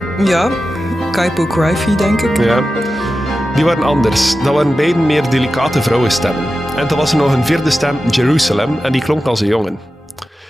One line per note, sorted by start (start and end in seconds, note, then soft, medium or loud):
0.00 0.47 F1 soft
0.00 0.63 F2 medium
0.00 1.51 F3 soft
0.00 0.24 G#4 medium
0.00 0.49 C5 soft
0.00 0.74 C6 soft
0.25 0.33 C4 soft
0.25 1.51 E4 soft
0.25 0.77 G4 medium
0.25 0.33 C5 soft
0.25 0.34 E5 soft
0.49 0.58 C4 soft
0.49 0.57 C5 soft
0.49 1.24 C5 soft
0.49 0.59 E5 soft
0.75 1.37 F2 soft
0.75 1.23 E4 medium
0.75 2.26 C6 soft
0.99 1.07 C4 soft
0.99 1.07 C5 soft
0.99 1.08 E5 soft
0.99 1.51 E5 soft
1.24 1.32 C4 soft
1.24 1.51 F4 medium
1.24 1.32 C5 soft
1.24 1.98 C5 soft
1.24 1.33 E5 soft
1.49 1.95 D#2 medium
1.49 2.11 D#2 medium
1.49 2.26 D#3 medium
1.49 1.99 G4 medium
1.73 1.81 C4 soft
1.73 1.97 D#4 soft
1.73 1.81 C5 soft
1.73 1.82 D#5 soft
1.98 2.06 C4 soft
1.98 2.26 D#4 soft
1.98 2.24 G#4 medium
1.98 2.06 C5 soft
1.98 2.26 C5 soft
1.98 2.07 D#5 soft
2.24 2.71 C#2 medium
2.24 2.87 C#2 soft
2.24 3.03 C#3 medium
2.24 2.36 A#4 medium
2.48 2.56 A#3 soft
2.48 3.03 C#4 soft
2.48 3.02 G4 medium
2.48 2.56 C#5 soft
2.48 2.57 F5 soft
2.74 2.82 A#3 soft
2.74 3.53 F4 soft
2.74 3.03 A#4 soft
2.74 2.83 C#5 soft
2.74 2.83 F5 soft
3.00 3.50 C2 soft
3.00 3.68 C2 medium
3.00 3.81 C3 medium
3.00 3.26 F4 medium
3.26 3.84 G#3 soft
3.26 3.34 C4 soft
3.26 3.81 D#4 medium
3.26 3.34 F5 soft
3.26 3.36 G#5 soft
3.54 3.62 C4 soft
3.54 3.84 F4 soft
3.54 4.90 C5 soft
3.54 3.62 F5 soft
3.54 3.63 G#5 soft
3.81 4.55 C2 medium
3.81 4.36 C2 medium
3.81 4.72 C3 soft
3.81 4.68 E4 medium
4.10 4.73 A#3 soft
4.10 4.19 C#4 soft
4.10 4.18 G5 soft
4.10 4.19 A#5 soft
4.39 4.49 C#4 soft
4.39 4.72 G4 soft
4.39 4.73 C#5 soft
4.39 4.47 G5 soft
4.39 4.49 A#5 soft
4.70 8.97 F1 soft
4.70 8.97 F2 soft
4.70 9.29 F3 soft
4.70 8.97 C4 soft
4.70 8.97 G#4 soft
4.70 8.96 F5 soft
4.70 8.97 G#5 soft
4.77 9.36 C4 soft
4.84 9.43 F4 soft
4.92 9.50 C5 soft
4.98 9.57 F5 soft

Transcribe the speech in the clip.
Ja, Cryfee, denk ik. Ja. Die waren anders. Dat waren beiden meer delicate vrouwenstemmen. En dan was er nog een vierde stem, Jerusalem, en die klonk als een jongen.